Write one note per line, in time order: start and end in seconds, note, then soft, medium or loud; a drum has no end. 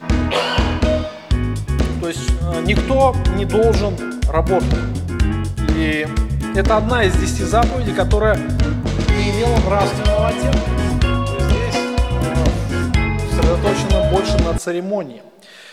0.00 1.29 E3 medium
0.00 1.29 B3 medium
0.00 1.29 D#4 medium
0.00 1.27 G#4 medium
0.09 0.26 E1 loud
0.09 0.26 B3 loud
0.09 0.27 D#4 loud
0.09 0.27 G#4 medium
0.09 kick loud
0.09 snare loud
0.35 0.80 B4 medium
0.57 0.75 E1 medium
0.57 0.74 B3 loud
0.57 0.75 D#4 medium
0.57 0.76 G#4 loud
0.57 kick loud
0.57 snare loud
0.81 0.99 E1 loud
0.81 0.98 B3 loud
0.81 0.99 D#4 medium
0.81 1.00 B4 medium
0.81 1.06 D#5 loud
0.81 kick medium
0.81 snare loud
0.81 crash medium
1.30 1.61 G#1 medium
1.30 1.53 B3 medium
1.30 1.54 F#4 medium
1.30 1.54 G#4 medium
1.30 kick loud
1.30 closed hi-hat medium
1.44 closed hi-hat soft
1.54 muted clean electric guitar stroke soft
1.54 closed hi-hat medium
1.68 1.77 C#2 medium
1.68 1.77 B3 soft
1.68 1.79 F#4 medium
1.68 1.79 G#4 medium
1.68 closed hi-hat medium
1.78 1.99 D#2 medium
1.78 1.98 B3 medium
1.78 1.92 F#4 medium
1.78 1.91 G#4 medium
1.78 kick medium
1.78 snare loud
1.78 high conga medium
1.92 muted clean electric guitar stroke soft
1.92 closed hi-hat soft
2.03 muted clean electric guitar stroke soft
2.03 closed hi-hat medium
2.03 muted conga soft
2.16 2.33 B3 soft
2.16 2.33 F#4 medium
2.16 2.32 G#4 medium
2.16 closed hi-hat soft
2.16 low conga medium
2.28 kick loud
2.28 closed hi-hat medium
2.41 2.50 D#2 medium
2.41 muted clean electric guitar stroke soft
2.41 closed hi-hat soft
2.51 2.72 B3 medium
2.51 2.65 F#4 medium
2.51 2.63 G#4 medium
2.51 closed hi-hat medium
2.51 muted conga soft
2.64 2.75 C#2 medium
2.64 muted clean electric guitar stroke soft
2.64 closed hi-hat soft
2.76 2.96 B3 medium
2.76 2.90 F#4 medium
2.76 2.88 G#4 medium
2.76 kick medium
2.76 snare medium
2.76 high conga medium
2.89 2.99 B1 medium
2.89 muted clean electric guitar stroke soft
2.89 closed hi-hat soft
3.00 3.11 E1 medium
3.00 muted clean electric guitar stroke soft
3.00 closed hi-hat medium
3.00 high conga medium
3.13 3.23 F#1 medium
3.13 3.23 B3 soft
3.13 3.25 F#4 soft
3.13 3.25 G#4 medium
3.13 closed hi-hat soft
3.13 high conga medium
3.24 3.55 G#1 medium
3.24 3.44 B3 medium
3.24 3.38 F4 medium
3.24 3.36 G#4 medium
3.24 kick loud
3.24 closed hi-hat medium
3.37 muted clean electric guitar stroke soft
3.37 closed hi-hat soft
3.48 3.63 B3 medium
3.48 3.62 F4 medium
3.48 3.61 B4 medium
3.48 closed hi-hat medium
3.62 3.76 C#2 medium
3.62 3.79 B3 soft
3.62 3.78 F4 soft
3.62 3.78 G#4 medium
3.62 closed hi-hat soft
3.73 3.94 G#1 medium
3.73 kick medium
3.73 snare loud
3.73 high conga medium
3.86 muted clean electric guitar stroke soft
3.98 4.18 B3 medium
3.98 4.11 F4 medium
3.98 4.10 G#4 medium
3.98 closed hi-hat medium
3.98 muted conga soft
4.11 muted clean electric guitar stroke soft
4.11 closed hi-hat soft
4.22 kick medium
4.22 closed hi-hat medium
4.35 4.45 B1 medium
4.35 muted clean electric guitar stroke soft
4.46 4.66 B3 medium
4.46 4.60 F4 medium
4.46 4.59 G#4 medium
4.46 closed hi-hat medium
4.46 muted conga soft
4.46 low conga medium
4.60 4.70 C#2 medium
4.60 muted clean electric guitar stroke soft
4.60 snare soft
4.60 closed hi-hat soft
4.71 4.97 G#1 medium
4.71 4.91 B3 medium
4.71 4.84 F4 medium
4.71 4.84 B4 medium
4.71 kick medium
4.71 snare loud
4.71 high conga medium
4.84 muted clean electric guitar stroke soft
4.95 5.16 F1 medium
4.95 muted clean electric guitar stroke soft
4.95 closed hi-hat medium
4.95 high conga medium
5.08 5.20 B3 medium
5.08 5.21 F4 medium
5.08 5.21 G#4 medium
5.08 closed hi-hat soft
5.08 high conga medium
5.20 5.50 F#1 medium
5.20 5.42 A3 medium
5.20 5.43 E4 medium
5.20 5.43 G#4 medium
5.20 kick loud
5.20 closed hi-hat medium
5.32 closed hi-hat soft
5.44 muted clean electric guitar stroke soft
5.44 closed hi-hat medium
5.57 5.66 B1 medium
5.57 5.68 A3 soft
5.57 5.69 E4 medium
5.57 5.70 G#4 medium
5.57 closed hi-hat medium
5.68 5.88 C#2 medium
5.68 5.88 A3 medium
5.68 5.83 E4 medium
5.68 5.81 G#4 medium
5.68 kick loud
5.68 snare loud
5.68 high conga medium
5.81 muted clean electric guitar stroke soft
5.81 closed hi-hat soft
5.92 muted clean electric guitar stroke soft
5.92 closed hi-hat medium
5.92 muted conga soft
6.04 6.23 A3 medium
6.04 6.22 E4 medium
6.04 6.21 G#4 medium
6.04 closed hi-hat soft
6.04 low conga medium
6.16 kick medium
6.16 closed hi-hat medium
6.30 6.39 C#2 medium
6.30 muted clean electric guitar stroke soft
6.30 closed hi-hat soft
6.40 6.61 A3 medium
6.40 6.55 E4 medium
6.40 6.53 G#4 medium
6.40 closed hi-hat medium
6.40 muted conga soft
6.54 6.63 B1 medium
6.54 muted clean electric guitar stroke soft
6.54 closed hi-hat soft
6.65 6.85 A3 medium
6.65 6.78 E4 medium
6.65 6.77 G#4 medium
6.65 kick loud
6.65 snare loud
6.65 high conga medium
6.78 6.88 A1 medium
6.78 muted clean electric guitar stroke soft
6.89 7.00 E1 medium
6.89 muted clean electric guitar stroke soft
6.89 closed hi-hat medium
6.89 high conga medium
7.02 7.12 F#1 medium
7.02 7.13 A3 soft
7.02 7.14 E4 medium
7.02 7.14 G#4 medium
7.02 closed hi-hat soft
7.02 high conga medium
7.13 7.44 E1 loud
7.13 7.33 B3 medium
7.13 7.27 D#4 medium
7.13 7.25 G#4 medium
7.13 kick loud
7.13 closed hi-hat medium
7.26 muted clean electric guitar stroke soft
7.38 7.51 B3 medium
7.38 7.50 D#4 medium
7.38 7.50 B4 medium
7.38 closed hi-hat medium
7.38 muted conga soft
7.50 7.60 B1 medium
7.50 7.68 B3 soft
7.50 7.67 D#4 soft
7.50 7.66 G#4 medium
7.50 closed hi-hat medium
7.62 kick loud
7.62 snare loud
7.62 high conga medium
7.75 7.85 F#1 medium
7.75 muted clean electric guitar stroke soft
7.75 closed hi-hat soft
7.86 8.06 B3 medium
7.86 7.99 D#4 medium
7.86 7.98 G#4 medium
7.86 open hi-hat medium
7.86 muted conga soft
7.86 low conga medium
7.99 8.09 G#1 medium
7.99 muted clean electric guitar stroke soft
7.99 closed hi-hat soft
8.11 muted clean electric guitar stroke soft
8.11 kick loud
8.11 closed hi-hat medium
8.24 8.33 B1 loud
8.24 muted clean electric guitar stroke soft
8.34 8.55 B3 medium
8.34 8.48 D#4 medium
8.34 8.47 G#4 medium
8.34 closed hi-hat medium
8.34 muted conga soft
8.34 low conga medium
8.48 8.57 F#1 medium
8.48 muted clean electric guitar stroke soft
8.48 closed hi-hat soft
8.58 8.79 G#1 medium
8.58 8.80 B3 medium
8.58 8.72 D#4 medium
8.58 8.71 B4 medium
8.58 kick loud
8.58 snare soft
8.58 high conga medium
8.72 muted clean electric guitar stroke medium
8.83 9.03 F#1 medium
8.83 muted clean electric guitar stroke soft
8.83 snare medium
8.83 high conga medium
8.96 9.06 B3 soft
8.96 9.08 D#4 soft
8.96 9.08 G#4 medium
8.96 snare medium
9.07 9.38 G#1 loud
9.07 11.00 G#3 medium
9.07 9.27 B3 medium
9.07 11.00 D#4 medium
9.07 11.00 F#4 medium
9.07 9.21 F#4 medium
9.07 9.20 G#4 loud
9.07 10.08 G#4 medium
9.07 11.00 B4 medium
9.07 kick loud
9.07 crash loud
9.21 muted clean electric guitar stroke soft
9.32 muted clean electric guitar stroke soft
9.32 closed hi-hat medium
9.32 muted conga soft
9.45 9.54 C#2 medium
9.45 9.62 B3 medium
9.45 9.61 F#4 medium
9.45 9.61 G#4 medium
9.45 closed hi-hat medium
9.56 9.77 D#2 medium
9.56 kick loud
9.56 snare loud
9.56 high conga medium
9.70 muted clean electric guitar stroke soft
9.70 closed hi-hat soft
9.80 10.01 B3 medium
9.80 9.94 F#4 medium
9.80 10.01 G#4 medium
9.80 9.93 G#4 medium
9.80 10.01 D#5 loud
9.80 open hi-hat medium
9.80 muted conga medium
9.80 low conga medium
9.93 muted clean electric guitar stroke soft
9.93 closed hi-hat soft
9.93 low conga medium
10.05 11.03 D#5 loud
10.05 kick loud
10.05 closed hi-hat medium
10.18 10.27 D#2 medium
10.18 muted clean electric guitar stroke soft
10.18 closed hi-hat soft
10.29 10.48 B3 medium
10.29 10.42 F#4 medium
10.29 10.41 G#4 medium
10.29 closed hi-hat medium
10.29 muted conga medium
10.42 10.51 C#2 medium
10.42 muted clean electric guitar stroke soft
10.42 closed hi-hat medium
10.52 kick loud
10.52 snare loud
10.52 high conga medium
10.66 10.75 B1 medium
10.66 10.76 B3 medium
10.66 10.77 F#4 medium
10.66 10.78 G#4 medium
10.66 closed hi-hat soft
10.77 10.88 E1 loud
10.77 10.97 B3 medium
10.77 10.91 F#4 medium
10.77 10.89 G#4 loud
10.77 open hi-hat medium
10.77 high conga medium
10.90 11.00 F#1 medium
10.90 muted clean electric guitar stroke soft
10.90 closed hi-hat soft
10.90 high conga medium
11.01 11.31 G#1 loud
11.01 12.92 B3 medium
11.01 11.21 B3 medium
11.01 12.92 C#4 medium
11.01 12.92 F4 medium
11.01 11.15 F4 loud
11.01 11.14 G#4 loud
11.01 11.51 C#5 loud
11.01 kick loud
11.01 closed hi-hat medium
11.14 muted clean electric guitar stroke soft
11.14 closed hi-hat soft
11.26 muted clean electric guitar stroke soft
11.26 closed hi-hat medium
11.38 11.52 C#2 loud
11.38 11.55 B3 medium
11.38 11.54 F4 medium
11.38 11.54 G#4 medium
11.38 closed hi-hat medium
11.49 11.69 G#1 loud
11.49 11.73 B4 loud
11.49 kick loud
11.49 snare loud
11.49 high conga medium
11.63 muted clean electric guitar stroke medium
11.63 closed hi-hat soft
11.73 11.93 B3 medium
11.73 11.94 C#4 medium
11.73 11.87 F4 medium
11.73 11.86 G#4 medium
11.73 11.94 B4 loud
11.73 12.67 B4 loud
11.73 11.94 F5 loud
11.73 open hi-hat medium
11.73 muted conga medium
11.87 muted clean electric guitar stroke soft
11.87 closed hi-hat medium
11.98 kick loud
11.98 closed hi-hat medium
12.10 12.20 B1 loud
12.10 muted clean electric guitar stroke medium
12.10 closed hi-hat soft
12.21 12.42 B3 medium
12.21 12.35 F4 medium
12.21 12.34 G#4 medium
12.21 closed hi-hat medium
12.21 muted conga medium
12.21 low conga medium
12.35 12.44 C#2 medium
12.35 muted clean electric guitar stroke medium
12.35 snare soft
12.35 closed hi-hat medium
12.45 12.70 G#1 loud
12.45 kick loud
12.45 snare loud
12.45 high conga loud
12.59 muted clean electric guitar stroke soft
12.59 closed hi-hat soft
12.69 12.90 F1 loud
12.69 12.90 B3 loud
12.69 12.83 F4 loud
12.69 12.82 G#4 loud
12.69 open hi-hat medium
12.69 high conga medium
12.82 muted clean electric guitar stroke soft
12.82 closed hi-hat soft
12.82 high conga medium
12.93 13.24 F#1 loud
12.93 14.58 F#3 medium
12.93 14.58 A3 medium
12.93 13.14 A3 loud
12.93 14.58 E4 medium
12.93 13.07 E4 loud
12.93 14.58 G#4 medium
12.93 13.94 G#4 loud
12.93 13.06 G#4 loud
12.93 kick loud
12.93 closed hi-hat medium
13.07 muted clean electric guitar stroke soft
13.18 muted clean electric guitar stroke medium
13.18 closed hi-hat medium
13.31 13.40 B1 loud
13.31 13.48 A3 medium
13.31 13.47 E4 medium
13.31 13.47 G#4 medium
13.31 closed hi-hat medium
13.42 13.62 C#2 loud
13.42 kick loud
13.42 snare loud
13.42 high conga medium
13.55 muted clean electric guitar stroke soft
13.55 closed hi-hat soft
13.65 13.86 A3 medium
13.65 13.87 C#4 medium
13.65 13.80 E4 medium
13.65 13.78 G#4 medium
13.65 13.86 A4 medium
13.65 13.86 E5 loud
13.65 open hi-hat medium
13.65 muted conga medium
13.65 low conga medium
13.78 muted clean electric guitar stroke medium
13.78 closed hi-hat medium
13.78 low conga medium
13.90 14.58 D#5 loud
13.90 kick loud
13.90 closed hi-hat medium
14.03 14.13 C#2 loud
14.03 muted clean electric guitar stroke soft
14.03 closed hi-hat soft
14.14 14.34 A3 medium
14.14 14.27 E4 medium
14.14 14.26 G#4 loud
14.14 closed hi-hat medium
14.14 muted conga medium
14.27 14.37 B1 medium
14.27 muted clean electric guitar stroke medium
14.27 closed hi-hat medium
14.39 kick loud
14.39 snare loud
14.39 high conga medium
14.51 14.58 A1 loud
14.51 14.58 A3 medium
14.51 14.58 E4 medium
14.51 14.58 G#4 medium